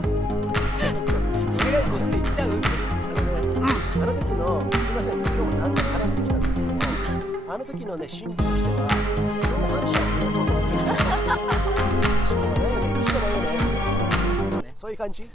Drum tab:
CC |----------------|----------------|----------------|----------------|
HH |xxxxx-xxx-xxx-xx|xxxxx-xxx-xxx-xx|xxxxx-xxx-xxx-xx|xxxxxxxx--------|
CP |----x---x---x---|-x--x---x---x---|----x---x---x---|-x--x-----------|
BD |o---o---o---o---|o---o---o---o---|o---o---o---o---|o---o-----------|

CC |x---------------|----------------|----------------|
HH |xxxxx-xxx-xxx-xx|xxxxx-xxxxxxx-xx|xxxxx-xxx-xxx-xx|
CP |----x---x---x---|----x---x-x-x---|----x---x---x---|
BD |o---o---o---o---|o---o---o---o---|o---o---o---o---|